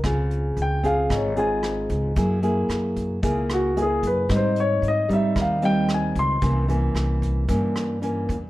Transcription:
<<
  \new Staff \with { instrumentName = "Grand piano" } { \time 4/4 \key des \lydian \tempo 4 = 113 r4 g''8 f''8 des''8 aes''4. | r2 r8 ges'8 aes'8 b'8 | c''8 des''8 ees''8 e''8 f''8 g''8 aes''8 c'''8~ | c'''8 r2. r8 | }
  \new Staff \with { instrumentName = "Nylon-string guitar" } { \time 4/4 \key des \lydian << { <c' f' aes'>4. <c' f' aes'>4 <c' f' aes'>4. | <bes fes' aes'>8 <bes fes' aes'>4. <bes fes' aes'>4 <bes fes' aes'>4 | <g c' ees'>4. <g c' ees'>4 <g c' ees'>4. | <e bes des'>8 <e bes des'>4. <e bes des'>4 <e bes des'>8 r8 | } \\ { des2 aes,2 | ges2 des2 | aes,2 ees2 | c2 g,2 | } >> }
  \new Staff \with { instrumentName = "Upright bass" } { \clef bass \time 4/4 \key des \lydian des,4 des,4 aes,,4. des,8 | ges,4 ges,4 des,4. ges,8 | aes,4 aes,4 ees,4. des,8 | c,4 c,4 g,4. e,8 | }
  \new DrumStaff \with { instrumentName = "Drums" } \drummode { \time 4/4 <hh bd ss>8 hh8 hh8 <hh bd>8 <hh bd ss>8 hh8 <hh ss>8 <hh bd>8 | <hh bd>8 hh8 <hh ss>8 <hh bd>8 <hh bd>8 <hh ss>8 hh8 <hh bd>8 | <hh bd ss>8 hh8 hh8 <hh bd>8 <hh bd ss>8 hh8 <hh ss>8 <hh bd>8 | <hh bd>8 hh8 <hh ss>8 <hh bd>8 <hh bd>8 <hh ss>8 hh8 <hh bd>8 | }
>>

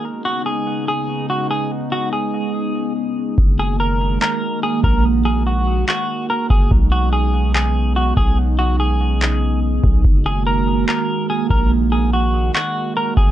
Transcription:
<<
  \new Staff \with { instrumentName = "Clean electric guitar" } { \time 4/4 \key fis \major \tempo 4 = 144 r8 fis'8 gis'4 gis'4 fis'8 gis'8 | r8 fis'8 gis'2 r4 | r8 gis'8 ais'4 ais'4 gis'8 ais'8 | r8 gis'8 fis'4 fis'4 ais'8 gis'8 |
r8 fis'8 gis'4 gis'4 fis'8 gis'8 | r8 fis'8 gis'2 r4 | r8 gis'8 ais'4 ais'4 gis'8 ais'8 | r8 gis'8 fis'4 fis'4 ais'8 gis'8 | }
  \new Staff \with { instrumentName = "Ambient pad" } { \time 4/4 \key fis \major << { <cis b dis'>1~ | <cis b dis'>1 | <dis ais fis'>1~ | <dis ais fis'>1 |
<cis b dis'>1~ | <cis b dis'>1 | <dis ais fis'>1~ | <dis ais fis'>1 | } \\ { gis1~ | gis1~ | gis1~ | gis1 |
gis1~ | gis1~ | gis1~ | gis1 | } >> }
  \new Staff \with { instrumentName = "808-style bass" } { \clef bass \time 4/4 \key fis \major r1 | r1 | fis,,2 r4. ais,,8~ | ais,,2 r4. fis,,8 |
b,,2.~ b,,8 b,,8~ | b,,2.~ b,,8 b,,8 | fis,,2 r4. ais,,8~ | ais,,2 r4. fis,,8 | }
  \new DrumStaff \with { instrumentName = "Drums" } \drummode { \time 4/4 r4 r4 r4 r4 | r4 r4 r4 r4 | bd4 r4 hc4 r8 bd8 | r4 r4 hc4 r8 bd8 |
bd4 r4 hc4 r8 bd8 | r4 r4 hc4 r8 bd8 | bd4 r4 hc4 r8 bd8 | r4 r4 hc4 r8 bd8 | }
>>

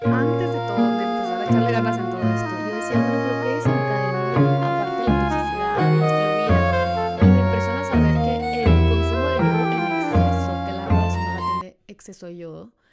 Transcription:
<<
  \new Staff \with { instrumentName = "Violin" } { \time 6/8 \key bes \minor \tempo 4. = 83 f''2.~ | f''4. ees''4.~ | ees''4. des''4. | f''4. aes''4. |
ges''4. f''4. | des''4. ees''8 f''8 ges''8 | e''4. g''4. | f''4. a''8 bes''8 c'''8 | }
  \new Staff \with { instrumentName = "Trumpet" } { \time 6/8 \key bes \minor des'4 bes'8 aes'4 ges'8 | f'8 f'8 ges'8 f'8 ees'8 f'8 | des'4 bes'8 aes'4 ges'8 | f'8 f'8 ges'8 f'8 ees'8 aes'8 |
ges'8 ees''4 des''8 c''8 a'8 | bes'2~ bes'8 r8 | e'4 c''8 bes'16 a'16 g'16 f'16 e'16 d'16 | des'4. r4. | }
  \new Staff \with { instrumentName = "Lute" } { \time 6/8 \key bes \minor <bes des' f'>2. | <a c' f'>2. | <bes des' f'>2. | <bes des' f'>2. |
<bes c' ges'>4. <a c' f'>4. | <bes des' ges'>4. <bes c' ges'>4. | <bes c' g'>2. | <bes des' f'>4. <a c' f'>4. | }
  \new Staff \with { instrumentName = "Lute" } { \clef bass \time 6/8 \key bes \minor bes,4. bes4. | bes,4. a,4. | bes,4. c4. | des4. r4. |
ees4. f,4. | ges,4. ees,4. | e,4. e4. | f,4. f,4. | }
  \new Staff \with { instrumentName = "Cello" } { \clef bass \time 6/8 \key bes \minor bes,4. bes4. | bes,4. a,4. | bes,4. c4. | des4. des,4. |
ees4. f,4. | ges,4. ees,4. | e,4. e4. | f,4. f,4. | }
>>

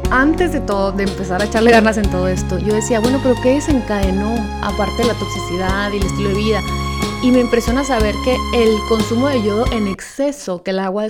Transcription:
<<
  \new Staff \with { instrumentName = "Violin section" } { \time 6/8 \key des \major \tempo 4. = 60 r2. | aes''4 bes''4. aes''8~ | aes''4 c'''2 | des'''2~ des'''8 c'''8~ |
c'''2~ c'''8 des'''8 | }
  \new Staff \with { instrumentName = "Felt piano" } { \time 6/8 \key des \major <ges f' bes' des''>8 des'8 f'8 bes'8 f'8 des''8 | des8 aes8 f'8 aes'8 f'8 c''8 | des8 aes8 f'8 aes'8 f'8 c'8 | des8 aes8 f'8 aes'8 f'8 c''8 |
des8 aes8 f'8 aes'8 f'8 c'8 | }
  \new Staff \with { instrumentName = "Upright bass" } { \clef bass \time 6/8 \key des \major ges,,4 ges,,8 des,4. | des,4 des,8 aes,,4. | des,4 des,8 aes,,4. | des,4 des,8 aes,,4. |
des,4 des,8 aes,,4. | }
  \new DrumStaff \with { instrumentName = "Drums" } \drummode { \time 6/8 <bd cymr>8 cymr8 cymr8 sn8 sn16 sn16 sn8 | <bd cymr>8 cymr8 cymr8 <cymr sn>8 cymr8 <bd cymr>8 | <bd cymr>8 cymr8 cymr8 <cymr sn>8 cymr8 <bd cymr>8 | <bd cymr>8 cymr8 cymr8 <cymr sn>8 cymr8 <bd cymr>8 |
<bd cymr>8 cymr8 cymr8 <cymr sn>8 cymr8 <bd cymr>8 | }
>>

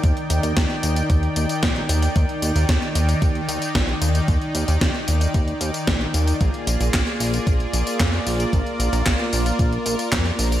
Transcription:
<<
  \new Staff \with { instrumentName = "Supersaw synth" } { \time 4/4 \key ees \major \tempo 4 = 113 << { <ees ees' g''>1~ | <ees ees' g''>1~ | <ees ees' g''>1 | <bes f' d''>1~ |
<bes f' d''>1 | } \\ { d''1~ | d''1~ | d''1 | aes'1 |
bes'1 | } >> }
  \new Staff \with { instrumentName = "Analog synth bass" } { \clef bass \time 4/4 \key ees \major ees,16 r16 ees,16 ees,16 ees,16 r16 ees,16 r16 ees,16 r16 ees,16 r16 bes,,16 r16 ees,16 r16 | ees,16 r16 ees,16 ees,16 ees,16 r16 ees,16 r16 ees,16 r16 ees,16 r16 bes,,16 r16 ees,16 r16 | ees,16 r16 ees,16 ees,16 ees,16 r16 ees,16 r16 ees,16 r16 ees,16 r16 bes,,16 r16 ees,16 r16 | bes,,16 r16 bes,,16 bes,,16 bes,,16 r16 bes,,16 r16 bes,,16 r16 bes,,16 r16 f,16 r16 bes,,16 r16 |
bes,,16 r16 bes,,16 bes,,16 bes,,16 r16 bes,,16 r16 bes,,16 r16 bes,,16 r16 f,16 r16 bes,,16 r16 | }
  \new DrumStaff \with { instrumentName = "Drums" } \drummode { \time 4/4 <hh bd tamb>16 hh16 <hh tamb>16 <hh tamb>16 <hh bd sn tamb>16 hh16 <hh tamb>16 <hh tamb>16 <hh bd tamb>16 hh16 <hh tamb>16 <hh tamb>16 <hh bd sn tamb>16 hh16 <hh tamb>16 <hh tamb>16 | <hh bd tamb>16 hh16 <hh tamb>16 <hh tamb>16 <hh bd sn tamb>16 hh16 <hh tamb>16 <hh tamb>16 <hh bd tamb>16 hh16 <hh tamb>16 <hh tamb>16 <hh bd sn tamb>16 hh16 <hh tamb>16 <hh tamb>16 | <hh bd tamb>16 hh16 <hh tamb>16 <hh tamb>16 <hh bd sn tamb>16 hh16 <hh tamb>16 <hh tamb>16 <hh bd tamb>16 hh16 <hh tamb>16 <hh tamb>16 <hh bd sn tamb>16 hh16 <hh tamb>16 <hh tamb>16 | <hh bd tamb>16 hh16 <hh tamb>16 <hh tamb>16 <hc hh bd sn tamb>16 hh16 <hho tamb>16 <hh tamb>16 <hh bd tamb>16 hh16 <hh tamb>16 <hh tamb>16 <hc hh bd sn tamb>16 hh16 <hho tamb>16 <hh tamb>16 |
<hh bd tamb>16 hh16 <hh tamb>16 <hh tamb>16 <hc hh bd sn tamb>16 hh16 <hho tamb>16 <hh tamb>16 <hh bd tamb>16 hh16 <hh tamb>16 <hh tamb>16 <hc hh bd sn tamb>16 hh16 <hho tamb>16 <hh tamb>16 | }
>>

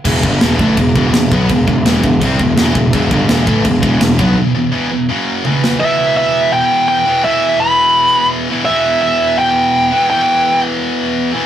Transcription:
<<
  \new Staff \with { instrumentName = "Lead electric guitar" } { \time 4/4 \key e \minor \tempo 4 = 168 r1 | r1 | r1 | r1 |
e''4 e''4 g''4 g''4 | e''4 b''2 r4 | e''4 e''4 g''2 | g''4. r2 r8 | }
  \new Staff \with { instrumentName = "Distorted electric guitar" } { \clef bass \time 4/4 \key e \minor <e, b, e>8 <g, d g>8 <e, b, e>8 <a, e a>8 <e, b,>8 <e, b, e>8 <e, b,>8 <b, fis b>8 | <e, b,>8 <e, b,>8 <e, b, e>8 <e, b,>8 <c g c'>8 <e, b,>8 <e, b, e>8 <e, b,>8 | <e, b, e>8 <g, d g>8 <e, b, e>8 <a, e a>8 <e, b,>8 <e, b, e>8 <e, b,>8 <b, fis b>8 | <e, b,>8 <e, b,>8 <e, b, e>8 <e, b,>8 <fis, cis fis>4 <e, b, e>4 |
<e, b, e>2.~ <e, b, e>8 <e, b, e>8 | <e, b, e>2.~ <e, b, e>8 <e, b, e>8 | <e, b, e>2.~ <e, b, e>8 <e, b, e>8 | <e, b, e>2.~ <e, b, e>8 <e, b, e>8 | }
  \new Staff \with { instrumentName = "Picked electric bass" } { \clef bass \time 4/4 \key e \minor e,,8 g,,8 e,,8 a,,8 e,,8 e,,8 e,,8 b,,8 | e,,8 e,,8 e,,8 e,,8 c,8 e,,8 e,,8 e,,8 | e,,8 g,,8 e,,8 a,,8 e,,8 e,,8 e,,8 b,,8 | r1 |
r1 | r1 | r1 | r1 | }
  \new DrumStaff \with { instrumentName = "Drums" } \drummode { \time 4/4 <cymc bd>8 bd8 <cymc sn>8 bd8 <cymc bd>8 bd8 <cymc sn>8 bd8 | <cymc bd>8 bd8 <cymc sn>8 bd8 <cymc bd>8 bd8 <cymc sn>8 bd8 | <cymc bd>8 bd8 <cymc sn>8 bd8 <cymc bd>8 bd8 <cymc sn>8 bd8 | r4 r4 r4 tommh8 sn8 |
r4 r4 r4 r4 | r4 r4 r4 r4 | r4 r4 r4 r4 | r4 r4 r4 r4 | }
>>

